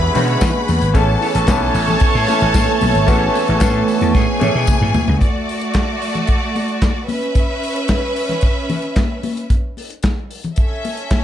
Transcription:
Already playing: D3 G#3 B3 C#4 F#4 G4 G#4 B4 C#5 E5 F#5 B5 C#6
0.01 muted clean electric guitar stroke
0.14 B2 D3 G#3 B3 C#4 D4 F#4 G#4 C#5, open hi-hat, tambourine, muted conga, low conga
0.27 D4 G#4 C#5, closed hi-hat
0.41 E3, muted clean electric guitar stroke, kick, snare, clap, closed hi-hat, tambourine, high conga
0.55 muted clean electric guitar stroke, high conga
0.68 E2, open hi-hat, tambourine, high conga
0.81 G#1, muted clean electric guitar stroke, closed hi-hat
0.94 A1 E3 A3 B3 C#4 E4 G#4 A4 C#5 E5 A5 C#6, kick, closed hi-hat, tambourine, muted conga
1.21 E4 G#4 C#5, open hi-hat
1.35 A1 E4 G#4 C#5, closed hi-hat
1.47 B1 E3 A3 B3 C#4 B4, muted clean electric guitar stroke, kick, snare, clap, closed hi-hat, tambourine, high conga
1.61 muted clean electric guitar stroke
1.75 A1, open hi-hat, tambourine
1.88 muted clean electric guitar stroke, snare, closed hi-hat, low conga
2.00 muted clean electric guitar stroke, muted slap bass stroke, kick, closed hi-hat, tambourine
2.14 A2, muted clean electric guitar stroke
2.27 E3 A3 B3 C#4 E4, open hi-hat, tambourine, muted conga
2.41 A1, closed hi-hat
2.54 A2, kick, snare, clap, closed hi-hat, tambourine, high conga
2.68 muted clean electric guitar stroke, high conga
2.81 B1, open hi-hat, tambourine, high conga
2.94 G#1, muted clean electric guitar stroke, closed hi-hat
3.06 A1 E3 A3 B3 C#4 E4 F#4 G#4 C#5, kick, closed hi-hat, tambourine, muted conga
3.34 E4 G#4 C#5, open hi-hat, tambourine, muted conga
3.47 A1 E4 G#4 C#5, closed hi-hat
3.60 E3 A3 B3 C#4 A4, kick, snare, clap, closed hi-hat, tambourine, high conga
3.74 muted clean electric guitar stroke
3.88 open hi-hat, tambourine
4.00 E2, muted clean electric guitar stroke, closed hi-hat, low conga
4.14 A2 G#4 G#5, muted clean electric guitar stroke, kick, snare, tambourine
4.28 muted clean electric guitar stroke
4.39 A2 E3 A3 B3 C#4 E4 G#4 C#5, high tom, tambourine, muted conga, low conga
4.54 B2, muted clean electric guitar stroke
4.67 muted clean electric guitar stroke, kick, mid tom, tambourine, high conga
4.81 A2, muted clean electric guitar stroke, mid tom, high conga
4.94 floor tom, tambourine, high conga
5.08 C#2, muted clean electric guitar stroke, floor tom
5.21 A3 F#4 D5, kick, closed hi-hat, muted conga
5.49 open hi-hat
5.61 closed hi-hat
5.74 kick, snare, clap, closed hi-hat, high conga
6.02 open hi-hat
6.15 closed hi-hat, low conga
6.27 kick, closed hi-hat
6.56 open hi-hat, muted conga
6.68 closed hi-hat
6.82 kick, snare, clap, closed hi-hat, high conga
7.08 C#4 B4 E5, open hi-hat, high conga
7.22 closed hi-hat
7.35 kick, closed hi-hat, muted conga
7.63 open hi-hat
7.76 closed hi-hat
7.88 kick, snare, clap, closed hi-hat, high conga
8.16 open hi-hat
8.29 snare, closed hi-hat, low conga
8.41 kick, closed hi-hat
8.69 open hi-hat, muted conga, low conga
8.82 closed hi-hat
8.96 kick, snare, clap, closed hi-hat, high conga
9.23 open hi-hat, high conga
9.37 closed hi-hat
9.50 kick, closed hi-hat, muted conga
9.77 open hi-hat, muted conga
9.90 closed hi-hat
10.03 kick, snare, clap, closed hi-hat, high conga
10.31 open hi-hat
10.44 closed hi-hat, low conga
10.56 C#4 A4 E5, kick, closed hi-hat
10.85 open hi-hat, muted conga
10.97 closed hi-hat
11.11 kick, snare, clap, closed hi-hat, high conga

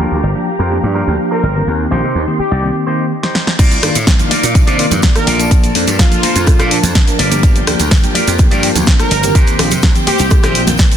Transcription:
Already playing: G4 F5 A#5
0.00 F3 A#3 D4 F4 G4 A#4
0.12 D2
0.23 G1
0.35 F3 A#3 D4 G4
0.59 F2 F4 G4 A#4
0.71 F3 A#3 D4 G4
0.83 G2
0.95 F3 A#3 D4 F4 G4 A#4
1.07 D2
1.31 F3 A#3 D4 F4 G4 A4 A#4
1.43 G1
1.55 D#3 A#3 C4 G4
1.67 D#2 D#4 C6
1.91 A#1 D#3 A#3 C4 D#4 G4 C5
2.03 C3
2.15 D#2
2.27 D#3 A#3 C4 G4
2.39 G4, muted slap bass stroke
2.51 C2 D#4 G4 D5
2.63 D#3 A#3 C4 G4
2.87 D#3 A#3 C4 D#4 G4 C5
3.23 D#4 G4 C5, snare
3.35 snare
3.47 snare
3.59 C2 A#3 D#4 F4 A#4 D5 F5, kick, closed hi-hat, crash, tambourine, shaker
3.71 closed hi-hat, tambourine, shaker
3.82 G2 D#3 A#3 D4 F4, cross-stick, open hi-hat
3.95 A2, closed hi-hat, tambourine, shaker
4.07 C2, kick, snare, closed hi-hat, tambourine, shaker
4.19 D#3 A#3 D4 F4, closed hi-hat, tambourine, low conga, shaker
4.31 D#4 F4 A#4 D5, open hi-hat, high conga
4.43 A#2, closed hi-hat, tambourine, shaker
4.55 D#3 A#3 D4 F4, kick, closed hi-hat, tambourine, shaker
4.67 C3 D#4 F4 A#4 D5, closed hi-hat, tambourine, shaker
4.78 D#3 A#3 F4 D5, open hi-hat
4.91 G2, closed hi-hat, tambourine, low conga, shaker
5.02 muted clean electric guitar stroke, kick, snare, closed hi-hat, tambourine, shaker
5.15 D#3 A#3 D4 G4 A#4, muted clean electric guitar stroke, cross-stick, closed hi-hat, tambourine, high conga, shaker
5.26 A#1 D4 F4 A4 A#4 D5 A5, open hi-hat
5.39 F3 A#3 D4 A5, closed hi-hat, tambourine, shaker
5.51 A#1, kick, closed hi-hat, shaker
5.64 closed hi-hat, tambourine, shaker
5.75 F2 F3 A#3 D4 A4, open hi-hat
5.87 G2, closed hi-hat, tambourine, shaker
5.99 A#1 F4, kick, snare, closed hi-hat, shaker
6.11 F3 A#3 D4 A4, closed hi-hat, tambourine, low conga, shaker
6.23 F4 A4 A#4 C5, muted slap bass stroke, open hi-hat, high conga
6.36 F2, closed hi-hat, tambourine, shaker
6.47 F3 A#3 D4 A4, kick, cross-stick, closed hi-hat, tambourine, high conga, shaker
6.59 A#2 F4 A4 A#4 F5, cross-stick, closed hi-hat, tambourine, shaker
6.71 F3 A#3 D4 A5, open hi-hat
6.83 F2, closed hi-hat, tambourine, high conga, low conga, shaker
6.95 muted clean electric guitar stroke, kick, snare, closed hi-hat, tambourine, shaker
7.07 F3 A#3 D4 A#4, muted clean electric guitar stroke, closed hi-hat, tambourine, shaker
7.19 G1 F4 G4 A#4 D5 G5, open hi-hat
7.31 F3 A#3 D4 G4, closed hi-hat, tambourine, high conga, shaker
7.43 G1, kick, closed hi-hat, tambourine, shaker
7.55 closed hi-hat, tambourine, shaker
7.67 D2 F3 A#3 D4 G4, cross-stick, open hi-hat
7.79 D2, closed hi-hat, tambourine, shaker
7.91 G1, kick, snare, closed hi-hat, tambourine, shaker
8.03 F3 A#3 D4 G4, closed hi-hat, tambourine, low conga, shaker
8.14 F4 G4 A#4 D5, open hi-hat, high conga
8.27 F2, closed hi-hat, tambourine, shaker
8.39 F3 A#3 D4 G4, kick, closed hi-hat, tambourine, shaker
8.51 G2 F4 G4 A#4 D5, closed hi-hat, tambourine, shaker
8.63 F3 A#3 D4 G4, open hi-hat
8.75 D2, closed hi-hat, tambourine, low conga, shaker
8.86 muted clean electric guitar stroke, kick, snare, closed hi-hat, tambourine, shaker
8.99 F3 A#3 D4 A4 A#4, muted clean electric guitar stroke, cross-stick, closed hi-hat, tambourine, high conga, shaker
9.11 G1, muted clean electric guitar stroke, open hi-hat
9.23 D#3 A#3 C4 G4, closed hi-hat, tambourine, shaker
9.35 D#2 C4 D#4 G4 A#4 C5 G5, kick, closed hi-hat, tambourine, shaker
9.47 closed hi-hat, tambourine, shaker
9.59 A#1 D#3 A#3 C4 G4, cross-stick, open hi-hat
9.71 C3, closed hi-hat, tambourine, low conga, shaker
9.82 D#2, kick, snare, closed hi-hat, tambourine, shaker
9.95 D#3 A#3 C4 G4, closed hi-hat, tambourine, low conga, shaker
10.07 D#4 G4 A#4 C5, muted slap bass stroke, open hi-hat, high conga
10.18 C2, closed hi-hat, tambourine, shaker
10.30 D#3 A#3 C4 G4, kick, cross-stick, closed hi-hat, tambourine, high conga, shaker
10.43 A#1 D#4 G4 A#4 C5, cross-stick, snare, closed hi-hat, tambourine, shaker
10.55 open hi-hat
10.67 A#1 D#3 A#3 C4 A#4, closed hi-hat, tambourine, high conga, low conga, shaker
10.77 muted clean electric guitar stroke, kick, snare, closed hi-hat, tambourine, shaker
10.91 muted clean electric guitar stroke, closed hi-hat, tambourine, shaker

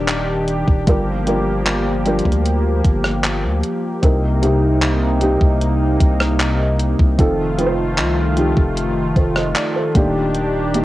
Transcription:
Already playing: D#1 D#3 A#3 D4 G4
0.08 clap, closed hi-hat
0.48 closed hi-hat
0.68 D#1, kick
0.87 G1 F3 G3 A#3 D4 F4 A#4, kick, closed hi-hat
1.26 G3 D4 F4 A#4, closed hi-hat
1.66 clap, closed hi-hat
2.05 G3 D4 F4 A#4, closed hi-hat
2.19 closed hi-hat
2.25 D2, kick
2.32 closed hi-hat
2.46 closed hi-hat
2.85 G1, kick, closed hi-hat
3.04 cross-stick
3.24 clap, closed hi-hat
3.44 D2
3.63 closed hi-hat
4.02 C2 C3 A#3 C4 D#4 A#4, kick, closed hi-hat
4.42 C3 C4 D#4 G4, closed hi-hat
4.82 clap, closed hi-hat
5.21 C3 C4 D#4 G4, closed hi-hat
5.41 C2, kick
5.61 closed hi-hat
6.00 C2, kick, closed hi-hat
6.20 cross-stick
6.40 clap, closed hi-hat
6.79 closed hi-hat
6.99 C2, kick
7.18 F1 D#3 F3 A3 C4 D#4 F4 A4, kick, closed hi-hat
7.58 F3 C4 D#4 B4, closed hi-hat
7.66 C5
7.98 C2, clap, closed hi-hat
8.37 F3 C4 D#4 G4, closed hi-hat
8.57 F1, kick
8.77 closed hi-hat
9.16 F1 A4 C5, kick, closed hi-hat
9.36 C5 D#5, cross-stick
9.56 D5, clap, closed hi-hat
9.76 A4 C5
9.95 D#1 D#3 A#3 D4 G4, kick, closed hi-hat
10.35 closed hi-hat
10.74 D#3 A#3 D4 G4, closed hi-hat

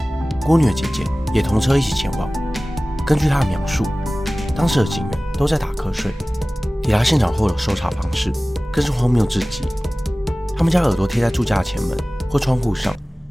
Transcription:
Already playing: E4
0.00 C2 C3 G3 C5 E5 A5
0.20 E3 G5
0.31 C2, kick
0.41 C3 A5, closed hi-hat
0.63 G3 B5, closed hi-hat
0.84 C3 C6, snare, clap, closed hi-hat
0.95 snare
1.06 C2 C4 B5, kick, closed hi-hat
1.27 C2 C3 A5, kick, closed hi-hat
1.49 G5, closed hi-hat
1.70 E1 E3 G4 B4 G5 B5, kick, closed hi-hat
1.92 E1 G3 A5, kick
2.13 E3 G5, closed hi-hat
2.34 B3 A5, closed hi-hat
2.55 E3 F#5 B5, snare, clap, closed hi-hat
2.77 E1 E4 A5, kick, closed hi-hat
2.99 E1 E3 B5, kick, closed hi-hat
3.09 closed hi-hat
3.20 E1 G5, kick, closed hi-hat
3.41 G1 G2 G3 B4 D5 A5, kick, closed hi-hat
3.63 F#1 D3 G5
3.74 G1, kick
3.84 G2 A5, closed hi-hat
4.06 G3 B5, open hi-hat
4.27 G2 G5, snare, clap, closed hi-hat
4.38 snare
4.49 G1 B3, kick, closed hi-hat
4.59 A5, closed hi-hat
4.70 G2 B5
4.92 G5
5.13 E1 B4, kick, closed hi-hat
5.34 E1 A4, kick, closed hi-hat
5.56 G4, closed hi-hat
5.77 A4, closed hi-hat
5.98 B4, snare, clap, closed hi-hat
6.20 B1 A4, kick, closed hi-hat
6.27 closed hi-hat
6.34 closed hi-hat
6.41 D1 B4, kick, closed hi-hat
6.49 closed hi-hat
6.56 closed hi-hat
6.63 E1 G4, kick, closed hi-hat
6.84 C2 A4, kick, closed hi-hat
7.06 G4, closed hi-hat
7.13 C2, kick, closed hi-hat
7.20 closed hi-hat
7.27 A4, closed hi-hat
7.38 closed hi-hat
7.49 B4, closed hi-hat
7.70 C5, snare, clap, closed hi-hat
7.92 C2 B4, kick, closed hi-hat
8.02 closed hi-hat
8.13 C2 A4, kick, closed hi-hat
8.34 G4, open hi-hat
8.56 E1 B4, kick, closed hi-hat
8.77 E1 A4, kick, closed hi-hat
8.99 G4, closed hi-hat
9.20 A4, closed hi-hat
9.41 B4, snare, clap, closed hi-hat
9.63 E1 A4, kick, closed hi-hat
9.70 closed hi-hat
9.77 closed hi-hat
9.84 E1 B4, kick, closed hi-hat
9.92 closed hi-hat
9.99 closed hi-hat
10.06 E1 G4, kick, closed hi-hat
10.27 G1 A4, kick, closed hi-hat
10.49 F#1 G4, closed hi-hat
10.59 G1, kick
10.70 A4, closed hi-hat
10.77 closed hi-hat
10.84 closed hi-hat
10.91 B4, closed hi-hat
11.13 G4, snare, clap, closed hi-hat
11.34 G1, kick, closed hi-hat
11.42 A4, closed hi-hat
11.49 closed hi-hat
11.56 G1 B4, kick, closed hi-hat
11.77 G4, open hi-hat
11.99 E1 B4, kick, closed hi-hat
12.20 E1 A4, kick, closed hi-hat
12.42 G4, closed hi-hat
12.63 A4, closed hi-hat
12.84 B4, snare, clap, closed hi-hat

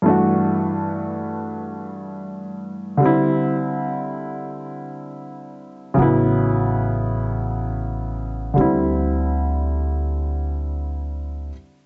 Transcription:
0.02 G2 E3 A3
0.07 D4 F#4
2.97 D3 G3
3.03 C4 E4
5.94 C#3 F#3
5.98 A1 B3 E4
8.54 D2 D3 G3
8.59 C4 E4

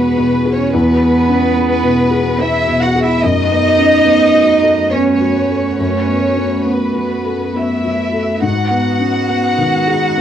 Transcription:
Already playing: E2 B2 G#3 B3 C#4 F#4 G#4 B4
0.18 B2
0.45 G#4
0.52 C#4 C#5
0.72 E2 B3 B4
1.02 B3
1.29 C#4
1.58 B3
1.83 B2
2.11 G#4
2.39 B3 E4 E5
2.67 B2
2.82 F#4 F#5
2.95 G#4
3.02 E4 E5
3.22 F#2 A3 D#4 F#4 B4 D#5
3.52 B3
3.79 C#4
4.05 B3
4.34 F#3
4.63 A4
4.91 B3 C#4 C#5
5.20 F#3
5.50 A4
5.78 F#2 C#4 C#5
6.07 B3
6.36 C#4
6.64 B3 B4
6.94 F#3
7.25 A4
7.55 B3 E4 E5
7.85 F#3
8.13 A4
8.42 G#2 G#3 D#4 F#4 B4 F#5
8.71 B3
8.99 C#4
9.30 B3
9.58 D#3
9.87 G#4
10.17 B3

